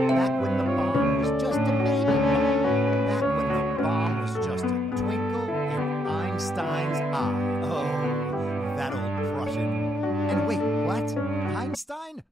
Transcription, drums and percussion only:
0.09 frame drum
0.95 frame drum
1.23 frame drum
1.80 frame drum
2.08 frame drum
2.93 frame drum
3.50 frame drum
3.78 frame drum
4.07 frame drum

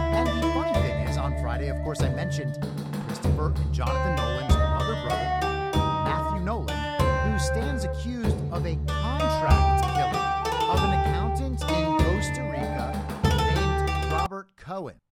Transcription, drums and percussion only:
0.12 riq, darbuka tek, frame drum
0.44 riq, darbuka ka
0.74 riq, darbuka dum, frame drum
1.05 riq, darbuka tek, frame drum
1.21 riq, darbuka ka
1.36 riq, darbuka ka
1.53 riq, darbuka ka
1.67 riq, darbuka ka
1.84 riq, darbuka ka
1.99 riq, darbuka dum, frame drum
2.15 riq, darbuka ka
2.30 riq, darbuka ka
2.48 riq
2.62 riq, darbuka tek, frame drum
2.69 darbuka ka
2.77 riq, darbuka tek
2.86 darbuka ka
2.93 riq, darbuka tek
3.01 darbuka ka
3.09 riq, darbuka tek
3.17 darbuka ka
3.24 riq, frame drum, darbuka dum
3.55 riq, darbuka tek
3.87 riq, darbuka ka
4.04 riq
4.33 riq, darbuka ka
4.49 riq, darbuka dum, frame drum
4.65 darbuka ka
4.81 darbuka ka
4.96 riq, darbuka ka
5.12 riq, darbuka tek, frame drum
5.44 riq
5.74 riq, darbuka dum, frame drum
6.05 riq, darbuka tek, frame drum
6.37 riq, darbuka ka
6.52 riq
6.83 riq, darbuka ka
6.99 riq, darbuka dum, frame drum
7.15 darbuka ka
7.31 darbuka ka
7.47 riq
7.61 riq, darbuka tek, frame drum
7.93 riq, darbuka ka
8.24 riq, darbuka dum, frame drum
8.55 riq, darbuka tek, frame drum
8.86 riq, darbuka ka
9.04 riq
9.35 riq
9.47 riq, darbuka dum, frame drum
9.64 darbuka ka
9.97 riq
10.11 riq, darbuka tek, frame drum
10.42 riq, darbuka ka
10.73 riq, frame drum, darbuka dum
11.05 riq, darbuka tek, frame drum
11.21 darbuka ka
11.36 riq, darbuka ka
11.52 riq, darbuka ka
11.68 riq, darbuka ka
11.84 riq
11.99 riq, frame drum, darbuka dum
12.15 riq, darbuka ka
12.31 riq, darbuka ka
12.60 riq, darbuka tek, frame drum
12.69 darbuka ka
12.77 riq, darbuka tek
12.85 darbuka ka
12.93 riq, darbuka tek
13.01 darbuka ka
13.09 riq, darbuka tek
13.16 darbuka ka
13.23 riq, frame drum, darbuka dum
13.55 riq, darbuka tek, frame drum
13.88 riq
14.03 riq

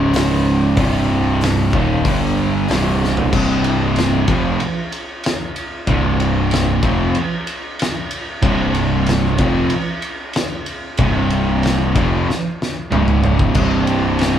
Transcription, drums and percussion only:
0.14 snare, open hi-hat
0.77 kick, open hi-hat
1.41 snare, open hi-hat
1.73 kick
2.05 kick, open hi-hat
2.68 snare, open hi-hat
3.04 snare
3.17 floor tom
3.33 kick, crash
3.64 ride
3.96 snare, ride
4.28 kick, ride
4.60 ride
4.92 ride
5.24 snare, ride
5.56 ride
5.87 kick, ride
6.20 ride
6.51 snare, ride
6.83 kick, ride
7.15 ride
7.47 ride
7.79 snare, ride
8.11 ride
8.42 kick, ride
8.75 ride
9.06 snare, ride
9.38 kick, ride
9.70 ride
10.02 ride
10.33 snare, ride
10.66 ride
10.97 kick, ride
11.30 ride
11.63 snare, ride
11.95 kick, ride
12.30 snare
12.62 snare
12.92 mid tom
13.08 mid tom
13.24 floor tom
13.39 kick
13.55 kick, crash
13.87 ride
14.19 snare, ride

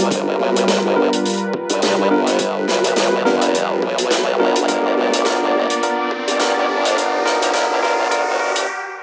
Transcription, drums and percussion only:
0.11 kick, closed hi-hat
0.56 closed hi-hat
0.68 snare, closed hi-hat
1.13 closed hi-hat
1.25 closed hi-hat
1.30 closed hi-hat
1.34 closed hi-hat
1.37 closed hi-hat
1.53 kick
1.70 closed hi-hat
1.82 snare, closed hi-hat
2.27 snare, closed hi-hat
2.39 kick, closed hi-hat
2.68 snare
2.84 closed hi-hat
2.96 snare, closed hi-hat
3.26 snare
3.42 closed hi-hat
3.55 closed hi-hat
3.82 kick
3.98 closed hi-hat
4.11 snare, closed hi-hat
4.56 closed hi-hat
4.68 kick, closed hi-hat
5.13 closed hi-hat
5.25 snare, closed hi-hat
5.70 closed hi-hat
5.83 closed hi-hat
6.11 kick
6.28 closed hi-hat
6.40 snare, closed hi-hat
6.85 snare, closed hi-hat
6.97 kick, closed hi-hat
7.26 snare
7.42 closed hi-hat
7.54 snare, closed hi-hat
7.83 snare
8.12 closed hi-hat
8.39 kick
8.56 kick, closed hi-hat

